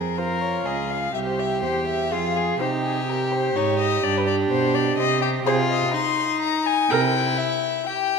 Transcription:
Already playing: cello F2, viola G#4, violin A#4
0.18 viola F4, violin A#4 C5
0.41 violin C#5
0.66 cello C#2, violin G#4 D#5
0.90 violin F5
1.14 cello C2, violin G4 E5, viola G4
1.27 violin C5
1.39 violin E5
1.63 cello E2, viola G4, violin C5
1.87 violin E5
2.12 cello F2, violin F4 F5, viola G#4
2.36 violin G#4
2.60 cello C3, viola D#4, violin G4 C5
2.84 violin G#4
3.08 viola G4, violin A#4
3.32 violin C5
3.56 cello G#2, violin D#4 C#5
3.79 violin D#5
4.03 cello G2, violin D4 D5
4.17 violin B4
4.27 violin D5
4.50 cello B2, violin C5
4.74 violin D5
4.98 cello C3, violin C4 D#5, viola G4
5.22 violin G4
5.45 cello C3, violin F4 C5, viola G#4
5.70 violin D#5
5.94 violin D#4 C6
6.42 violin A#5
6.66 violin G#5
6.90 cello C3, violin E4 G5, viola A#4
7.38 violin E5
7.86 violin G4 G5

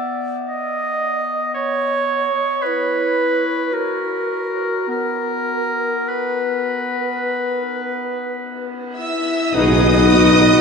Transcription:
Already playing: clarinet B3
0.48 oboe D#5, flute D#5
1.54 oboe C#5, flute C#5
2.62 clarinet E4, oboe B4
2.66 flute B4
3.72 clarinet F#4, oboe A#4, flute A#4
4.88 clarinet B3, flute A#4, oboe A#4
6.08 oboe B4, flute B4
8.95 french horn section E4, violin section E5 E6, trumpet E5
9.51 double bass section B1, viola section D#4 F#4, clarinet B4, violin section D#5 D#6, trumpet D#5, oboe F#5, flute B5, tam-tam
9.55 tuba B1, trombone section F#3 B3, french horn section D#4, cello section G#4
9.79 viola section B3 D#4
10.08 viola section D#4 F#4, cello section F#4
10.35 viola section B3 D#4

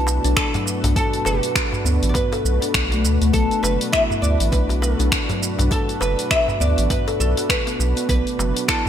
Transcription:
Already playing: analog synth bass B1, analog synth pad B2 A3 D4 F#4 B4, oud A4
0.07 darbuka ka, darbuka tek, shaker
0.24 analog synth bass B1, kalimba D4, open hi-hat, shaker
0.36 oud A4, finger snap, kick, open hi-hat, shaker
0.54 kalimba F#3, open hi-hat, darbuka dum, shaker
0.66 darbuka ka, darbuka tek, shaker
0.84 analog synth bass B1, kalimba D4, open hi-hat, darbuka dum, shaker
0.96 kalimba F#4, oud A4, kick, open hi-hat, shaker
1.13 open hi-hat, shaker
1.25 analog synth bass F#1, oud F#4, kalimba B4, darbuka tek, shaker
1.43 open hi-hat, shaker
1.55 kalimba F#4, finger snap, kick, open hi-hat, shaker
1.73 darbuka dum, shaker
1.85 analog synth bass D2, kalimba B3, shaker
2.03 analog synth bass A1, open hi-hat, darbuka ka, shaker
2.09 oud D5
2.14 kalimba F#4, oud B4, kick, open hi-hat, darbuka tek, darbuka dum, shaker
2.32 kalimba A4, open hi-hat, darbuka ka, darbuka tek, shaker
2.45 analog synth bass B1, shaker
2.62 kalimba D4, open hi-hat, darbuka ka, shaker
2.74 analog synth bass B1, finger snap, kick, open hi-hat, shaker
2.91 kalimba A3, open hi-hat, darbuka ka, darbuka tek, shaker
3.04 analog synth bass D2, darbuka ka, darbuka tek, shaker
3.21 analog synth bass D2, kalimba A3, open hi-hat, shaker
3.33 analog synth bass B1, kalimba B3, oud A4, kick, open hi-hat, shaker
3.51 open hi-hat, shaker
3.63 analog synth bass F#1, kalimba F#3, oud B4, darbuka tek, shaker
3.81 open hi-hat, shaker
3.93 kalimba E4, oud E5, finger snap, kick, open hi-hat, shaker
4.10 darbuka dum, shaker
4.22 analog synth bass D2, kalimba B3, oud D5, shaker
4.40 analog synth bass A1, open hi-hat, shaker
4.52 analog synth bass B1, kalimba D4, oud B4, kick, open hi-hat, darbuka tek, shaker
4.69 kalimba F#4, open hi-hat, darbuka ka, shaker
4.82 oud A4, darbuka ka, darbuka tek, shaker
4.99 analog synth bass B1, kalimba D4, open hi-hat, shaker
5.12 finger snap, kick, open hi-hat, shaker
5.29 kalimba F#3, open hi-hat, darbuka dum, shaker
5.42 darbuka ka, darbuka tek, shaker
5.58 analog synth bass B1, kalimba D4, open hi-hat, darbuka dum, shaker
5.71 kalimba F#4, oud A4, kick, open hi-hat, shaker
5.89 open hi-hat, shaker
6.01 analog synth bass F#1, kalimba B4, oud B4, darbuka tek, shaker
6.19 open hi-hat, shaker
6.31 kalimba F#4, oud E5, finger snap, kick, open hi-hat, shaker
6.48 darbuka dum, shaker
6.60 analog synth bass D2, kalimba B3, oud D5, shaker
6.78 analog synth bass A1, open hi-hat, darbuka ka, shaker
6.90 kalimba F#4, oud B4, kick, open hi-hat, darbuka tek, darbuka dum, shaker
7.08 kalimba A4, open hi-hat, darbuka ka, darbuka tek, shaker
7.20 analog synth bass B1, oud A4, shaker
7.37 kalimba F#4, open hi-hat, darbuka ka, shaker
7.49 oud B4, finger snap, kick, open hi-hat, shaker
7.67 kalimba B3, open hi-hat, darbuka ka, darbuka tek, shaker
7.79 analog synth bass B1, darbuka ka, darbuka tek, shaker
7.96 kalimba B3, open hi-hat, shaker
8.09 analog synth bass B1, kalimba B3, oud B4, kick, open hi-hat, shaker
8.27 open hi-hat, shaker
8.39 analog synth bass F#1, kalimba F#3, darbuka tek, shaker
8.57 open hi-hat, shaker
8.68 kalimba E4, oud A4, finger snap, kick, open hi-hat, shaker

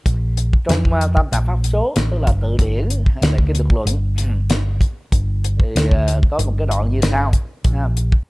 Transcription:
0.06 fingered electric bass A#1, kick, closed hi-hat
0.37 closed hi-hat
0.53 kick
0.69 fingered electric bass F2, snare, closed hi-hat
0.85 kick
1.01 closed hi-hat
1.17 kick
1.32 fingered electric bass A#1, closed hi-hat
1.64 closed hi-hat
1.96 fingered electric bass A1, snare, closed hi-hat
2.27 fingered electric bass G1, kick, closed hi-hat
2.59 fingered electric bass G1, kick, closed hi-hat
2.90 closed hi-hat
3.06 kick
3.22 fingered electric bass D2, snare, closed hi-hat
3.38 kick
3.55 closed hi-hat
3.70 kick
3.85 fingered electric bass G1, closed hi-hat
4.18 closed hi-hat
4.50 snare, closed hi-hat
4.81 kick, closed hi-hat
5.12 fingered electric bass G1, kick, closed hi-hat
5.44 closed hi-hat
5.60 kick
5.76 fingered electric bass D2, snare, closed hi-hat
5.91 kick
6.08 closed hi-hat
6.23 kick
6.38 fingered electric bass G1, closed hi-hat
6.71 closed hi-hat
7.02 snare, closed hi-hat
7.33 kick, closed hi-hat
7.64 fingered electric bass A#1, kick, closed hi-hat
7.97 closed hi-hat
8.12 kick

